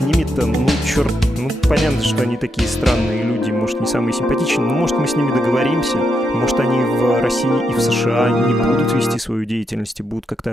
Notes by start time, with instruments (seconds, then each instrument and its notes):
Already playing: tine electric piano F#3 C#4 D4 E4 G4 A4
0.00 clean electric guitar C#4, closed hi-hat
0.13 fretless electric bass D2, clean electric guitar A3, kick, closed hi-hat
0.27 closed hi-hat
0.40 fretless electric bass D2, tine electric piano F#3 C#4 D4 A4, muted clean electric guitar stroke, closed hi-hat
0.54 clean electric guitar B3, closed hi-hat
0.68 fretless electric bass D2, clean electric guitar C#4, snare
0.82 muted clean electric guitar stroke, closed hi-hat
0.95 fretless electric bass A1, tine electric piano A3 B3 E4 B4, closed hi-hat
1.09 clean electric guitar A3, closed hi-hat
1.22 clean electric guitar A3, kick, closed hi-hat
1.36 muted clean electric guitar stroke, closed hi-hat
1.50 clean electric guitar A3, closed hi-hat
1.63 fretless electric bass A1, tine electric piano A3 B3 E4 B4, kick, closed hi-hat
1.77 fretless electric bass A1, clean electric guitar B3, snare
1.90 muted clean electric guitar stroke, closed hi-hat
2.04 fretless electric bass A2, tine electric piano A3 B3 E4 B4, closed hi-hat
2.18 clean electric guitar D4, closed hi-hat
2.59 fretless electric bass F1, tine electric piano D#4 F4 C5, kick, snare, crash
2.65 tine electric piano A3
2.86 fretless electric bass F1, tine electric piano D#4 F4 C5, kick, snare, crash
2.93 tine electric piano A3
3.41 tine electric piano A#3 C4 D4 F4 C5, analog synth pad C5 A#5 D6
3.82 tine electric piano A#3 C4 D4 F4 G4
4.22 tine electric piano A#3 C4 D4 F4 C5
4.49 tine electric piano A#3 C4 D4 F4 G#4
4.91 tine electric piano A#3 C4 D4 F4 C5
5.31 tine electric piano A#3 C4 D4 F4 C5
5.59 tine electric piano A#3 C4 D4 F4 C5
6.00 tine electric piano A#3 C4 D4 F4 A#4
6.41 tine electric piano A#3 C4 D4 F4 G#4
6.68 tine electric piano A#3 C4 D4 F4 C5
7.09 tine electric piano A#3 C4 D4 F4 C5
7.50 tine electric piano A#3 C4 D4 F4 A#4
7.76 tine electric piano A#2 G3 A#3 D#4 F4 A#4, analog synth pad A#3 G4 F5 D#6
8.18 tine electric piano A#2 G3 A#3 D#4 F4 A#4
8.58 tine electric piano A#2 G3 A#3 D#4 F4 A#4
9.00 tine electric piano A#4
9.13 tine electric piano D5